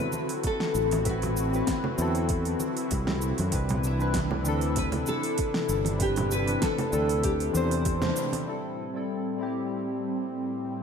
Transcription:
Already playing: D3 F#3 C4 E4 F#4 A4 B4
0.12 high conga, shaker
0.29 open hi-hat, shaker
0.44 A4, kick, open hi-hat, shaker
0.60 snare
0.75 A1, shaker
0.91 open hi-hat, high conga, shaker
1.04 F#3 C4 E4 B4, kick, open hi-hat, shaker
1.09 F#4
1.22 open hi-hat, low conga, shaker
1.37 shaker
1.53 F#3 C4 E4 B4, shaker
1.67 kick, snare, open hi-hat, high conga, shaker
1.84 low conga
1.96 E2 F#3 C4 E4, shaker
2.02 A4
2.15 open hi-hat, shaker
2.29 kick, open hi-hat, shaker
2.45 open hi-hat, shaker
2.60 high conga, shaker
2.77 open hi-hat, shaker
2.91 C2, kick, open hi-hat, shaker
3.07 snare, low conga
3.22 shaker
3.38 F#2, open hi-hat, high conga, shaker
3.51 C2 C3 E3 C4 D4 B4, kick, open hi-hat, shaker
3.69 open hi-hat, low conga, shaker
3.84 E4, shaker
3.98 E3 C4 D4 B4, shaker
4.14 kick, snare, open hi-hat, high conga, shaker
4.31 low conga
4.42 E3 C4 D4, shaker
4.47 D2 A4
4.61 open hi-hat, shaker
4.76 B4, kick, open hi-hat, shaker
4.92 open hi-hat, low conga, shaker
5.07 A4, high conga, shaker
5.23 open hi-hat, shaker
5.38 kick, open hi-hat, shaker
5.54 snare
5.69 G1, shaker
5.85 open hi-hat, high conga, shaker
5.99 E3 C4 D4 G4 B4, kick, open hi-hat, shaker
6.16 open hi-hat, low conga, shaker
6.31 B4, shaker
6.46 E3 C4 D4 B4, open hi-hat, shaker
6.62 A4, kick, snare, open hi-hat, high conga, shaker
6.78 open hi-hat, low conga, shaker
6.91 D2 E3 C4 D4 A4, shaker
7.09 open hi-hat, shaker
7.23 G4, kick, open hi-hat, shaker
7.40 open hi-hat, shaker
7.51 E2 E3 C4 D4, high conga
7.55 C5, shaker
7.71 open hi-hat, shaker
7.85 kick, open hi-hat, shaker
8.02 snare, low conga, shaker
8.16 shaker
8.33 open hi-hat, high conga, shaker
8.46 A2 G3 C4 E4 A4, shaker
8.64 shaker
8.78 shaker
8.94 G3 C4 E4 A4, shaker
9.10 shaker
9.37 G3 C4 E4
9.43 G4
9.58 shaker
9.88 shaker
10.03 shaker
10.34 shaker
10.64 shaker

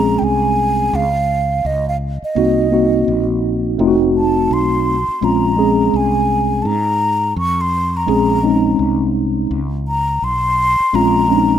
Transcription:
Already playing: A#1 G#3 C4 C#4 G#4 A#5
0.19 C2 G5
0.24 G#5
0.93 C#2 F5
1.65 C#2 D#5
1.89 F5
2.22 D#5, muted fretless electric bass stroke
2.35 C2 A#3 C4 D#4 F#4
2.71 A#3 C4 D#4 F#4
3.08 A#1
3.78 F1 A3 C4 D#4 F4
3.87 F#4
4.17 A5
4.51 B1 C6
5.08 muted fretless electric bass stroke
5.21 A#1 G#3 C4 C#4 F4 A#5
5.57 G#3 C4 C#4 G#4
5.94 C2 G#5
6.62 G#2 A5
6.67 A#5
7.36 F2 C#6
7.61 C6
7.97 A#5
8.07 A#1 G#3 C4 C#4 G#4
8.43 G#3 C4 C#4 D#4
8.79 C2
9.51 C#2
9.88 A#5
10.22 B1 C6
10.80 muted fretless electric bass stroke
10.93 A#1 G#3 C4 C#4 F4 A#5
11.28 G#3 C4 C#4 D4
11.37 D#4

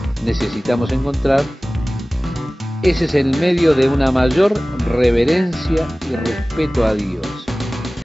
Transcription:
Already playing: B1
0.04 kick, high conga
0.16 B1, ride, low conga
0.29 E3, kick
0.40 D3, snare, ride
0.53 snare, high conga
0.65 A2, ride, low conga
0.78 F#2
0.89 B1 B2, kick, ride, high conga
1.14 B1, kick, ride
1.27 high conga
1.38 D3, snare, ride
1.62 B1 A2, ride, high conga
1.75 B1, kick, low conga
1.87 A2, ride
1.99 ride, high conga
2.11 B1, kick, ride
2.24 E3, snare
2.36 B2 D3, ride
2.48 high conga
2.60 A2, ride
2.84 E2 E3, kick, ride, high conga
2.97 snare
3.09 E2, ride
3.22 high conga
3.33 G3, snare, ride
3.57 E2 D3, snare, open hi-hat, high conga
3.70 E2, snare, low conga
3.82 D3, ride
3.94 kick, high conga
4.06 E2, ride, low conga
4.19 A3, kick
4.31 G3, snare, ride
4.43 snare, high conga
4.55 D2 D3, ride, low conga
4.67 B1
4.79 E2 E3, kick, ride, high conga
5.04 E2, kick, ride
5.17 high conga
5.28 G3, snare, ride
5.53 E2 D3, ride, high conga
5.65 E2, kick, low conga
5.77 D3, ride
5.90 ride, high conga
6.01 E2, snare, ride
6.14 A3
6.26 G3, snare, ride
6.38 kick, high conga
6.50 D2 D3, ride
6.63 B1
6.75 B1 B2, kick, ride, high conga
6.87 snare
6.99 B1, ride
7.12 high conga
7.24 D3, snare, ride
7.48 B1 A2, snare, ride, high conga
7.60 B1, snare, ride, low conga
7.72 A2, snare, ride
7.85 snare, ride, high conga
7.97 B1, snare, open hi-hat, low conga

